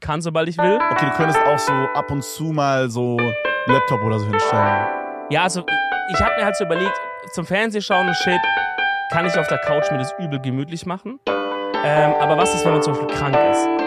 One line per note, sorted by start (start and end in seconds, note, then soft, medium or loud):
0.58 2.26 D4 medium
0.80 2.37 E4 medium
0.96 1.26 F#4 medium
1.20 2.61 G4 medium
1.34 2.66 A4 medium
1.67 2.90 B4 medium
3.18 4.29 D5 medium
3.45 3.75 C5 medium
3.69 4.58 B4 medium
4.33 5.65 A4 medium
4.41 6.75 G3 soft
4.41 6.44 A3 soft
4.48 6.35 B3 soft
4.48 6.32 C4 soft
4.55 6.23 D4 soft
4.59 6.16 E4 soft
4.59 5.74 F#4 soft
4.66 5.98 G4 medium
5.68 5.98 G5 medium
5.92 6.88 F#5 medium
6.14 7.17 E5 medium
6.27 7.38 D5 medium
6.75 6.92 C5 medium
6.86 8.08 B4 medium
7.91 8.13 G5 medium
8.07 8.26 F#5 medium
8.20 8.43 G5 medium
8.32 9.19 A5 medium
8.44 8.63 G5 medium
8.57 8.84 F#5 medium
8.78 9.40 G5 medium
9.12 9.48 E5 medium
9.24 9.66 D5 medium
9.34 9.88 F#5 medium
9.48 10.52 E5 medium
9.66 10.77 D5 medium
9.82 11.23 G4 medium
11.27 12.64 G2 medium
11.27 11.73 B4 medium
11.51 12.74 B4 medium
11.74 12.40 G4 medium
11.74 13.06 A4 medium
11.97 13.32 D3 medium
12.20 13.61 G4 medium
12.41 13.08 A4 medium
12.65 13.86 G2 medium
13.09 13.31 G4 medium
13.09 13.86 E5 medium
13.33 13.86 D3 medium
13.33 13.75 E4 medium
13.33 13.86 D5 medium
13.79 13.86 D4 medium
13.79 13.86 C5 medium